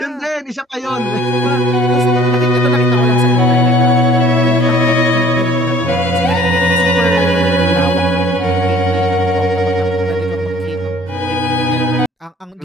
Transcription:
0.87 5.84 B2 soft
0.87 3.34 F#4 soft
0.87 3.34 B4 soft
0.87 1.75 G#5 medium
1.73 2.16 F#5 soft
2.15 2.99 D#5 soft
2.97 3.40 G#5 medium
3.38 5.84 E4 soft
3.38 5.84 C#5 soft
3.38 4.22 F#5 soft
4.20 4.62 E5 medium
4.60 5.42 D#5 medium
5.43 5.90 C#5 medium
5.87 8.40 F2 medium
5.87 10.85 C#4 medium
5.87 8.41 B4 medium
5.87 6.34 F5 medium
6.32 7.19 A#5 medium
7.17 8.42 G#5 medium
8.43 10.85 F#2 soft
8.43 10.85 A#4 soft
8.43 9.73 F#5 soft
11.10 12.06 B2 soft
11.10 12.06 D#4 soft
11.10 12.06 B4 soft
11.10 12.00 G#5 medium
11.98 12.06 F#5 soft

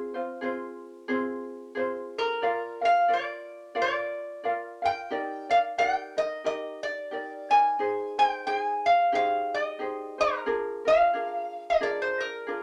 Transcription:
0.00 0.14 C4 medium
0.00 0.14 F4 medium
0.00 0.14 G#4 medium
0.00 0.13 C5 medium
0.14 0.41 C4 soft
0.14 0.41 F4 soft
0.14 0.42 C5 medium
0.41 1.08 C4 medium
0.41 1.09 F4 medium
0.41 1.07 G#4 medium
0.41 1.08 C5 medium
1.08 1.74 C4 medium
1.08 1.76 F4 medium
1.08 1.74 G#4 medium
1.08 1.76 C5 medium
1.75 2.42 C4 medium
1.75 2.43 F4 medium
1.75 2.42 G#4 medium
1.75 2.43 C5 medium
2.18 2.85 A#4 medium
2.42 2.82 F4 medium
2.42 2.81 A#4 medium
2.42 2.81 D5 medium
2.42 2.80 F5 medium
2.81 3.08 F4 soft
2.81 3.08 A#4 soft
2.81 3.09 F5 soft
2.81 3.12 F5 medium
3.08 3.74 F4 medium
3.08 3.76 A#4 medium
3.08 3.74 D5 medium
3.08 3.75 F5 medium
3.13 3.80 D5 medium
3.75 4.43 F4 medium
3.75 4.45 A#4 medium
3.75 4.43 D5 medium
3.75 4.43 F5 medium
3.82 4.88 D5 medium
4.44 4.83 F4 medium
4.44 4.82 A#4 medium
4.44 4.82 D5 medium
4.44 4.81 F5 medium
4.82 5.11 F4 soft
4.82 5.10 A#4 soft
4.82 5.10 F5 soft
4.82 5.50 G5 medium
5.11 5.50 D#4 medium
5.11 5.49 G4 medium
5.11 5.49 A#4 medium
5.11 5.48 D5 medium
5.49 5.77 D#4 soft
5.49 5.78 A#4 soft
5.49 5.77 D5 soft
5.49 5.58 F5 medium
5.78 6.16 D#4 medium
5.78 6.16 G4 medium
5.78 6.15 A#4 medium
5.78 6.17 D5 medium
5.78 6.18 G5 medium
6.17 6.44 D#4 soft
6.17 6.44 A#4 soft
6.17 6.45 D#5 medium
6.44 7.12 D#4 medium
6.44 7.11 G4 medium
6.44 7.11 A#4 medium
6.44 6.83 D#5 medium
6.83 7.52 D5 medium
7.11 7.50 D#4 medium
7.11 7.50 G4 soft
7.11 7.50 A#4 medium
7.11 7.49 D5 medium
7.50 7.78 D#4 soft
7.50 7.78 A#4 soft
7.50 7.78 D5 soft
7.50 8.18 G#5 medium
7.79 8.17 D#4 medium
7.79 8.18 G#4 medium
7.79 8.17 C5 medium
8.18 8.46 D#4 soft
8.18 8.46 G#4 soft
8.18 8.46 C5 soft
8.18 8.46 G5 loud
8.47 9.12 D#4 medium
8.47 9.13 G#4 medium
8.47 9.13 C5 medium
8.47 8.86 G#5 medium
8.86 9.14 F5 medium
9.12 9.78 D#4 medium
9.12 9.78 G4 medium
9.12 9.79 G#4 medium
9.12 9.80 C5 medium
9.12 9.53 F5 medium
9.54 10.21 D#5 medium
9.79 10.18 D#4 medium
9.79 10.18 G4 medium
9.79 10.18 G#4 medium
9.79 10.17 C5 medium
10.18 10.46 D#4 soft
10.18 10.45 G#4 soft
10.18 10.88 A#4 medium
10.18 10.46 C5 soft
10.46 10.85 D4 medium
10.46 10.85 F4 medium
10.46 10.85 G#4 medium
10.46 10.84 A#4 medium
10.85 11.13 D4 soft
10.85 11.14 F4 soft
10.85 11.13 A#4 soft
10.85 11.63 F5 loud
11.13 11.79 D4 medium
11.13 11.81 F4 medium
11.13 11.80 G#4 medium
11.13 11.81 A#4 medium
11.70 11.82 D#5 medium
11.81 12.47 D4 medium
11.81 12.48 F4 medium
11.81 12.45 G#4 medium
11.81 12.48 A#4 medium
11.81 12.01 D5 medium
12.02 12.20 C5 medium
12.20 12.62 A#4 medium
12.47 12.62 D4 medium
12.47 12.62 F4 medium
12.47 12.62 G#4 medium
12.47 12.62 A#4 medium

